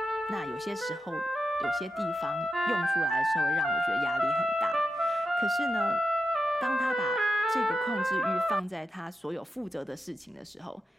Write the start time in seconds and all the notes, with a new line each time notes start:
Already playing: A4
0.81 B4
1.08 C5
1.36 D5
1.64 F5
1.94 E5
2.52 F4
2.83 G5
3.10 A5
3.37 G5
3.65 F5
4.19 E5
4.73 D5
4.98 E5
5.26 F5
5.80 E5
6.35 D5
6.62 C5
6.90 B4
7.18 G#4
7.44 A4
7.71 B4
7.98 C5
8.23 E5
8.49 D5